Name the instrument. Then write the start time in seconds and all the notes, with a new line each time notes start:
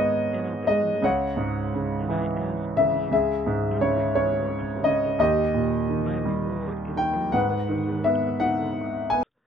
grand piano
Already playing: G#2 D#3 G#3 B3 B4 C#5 D#5
0.67 G#3 D#5
1.02 C#2 C#5 F#5
1.37 G#2
1.74 C#3
2.09 E3
2.77 C#3 E5
3.11 C#2 G#4 E5
3.46 G#2
3.81 C#3 C#5
4.15 C#4 C#5
4.84 C#3 D#5
5.19 D#2 G4 D#5
5.54 A#2
5.89 D#3
6.25 G3
6.96 D#3 G5
7.32 G#2 B4 F#5
7.69 D#3
8.04 B3 E5
8.40 D#4 F#5
9.10 B3 G#5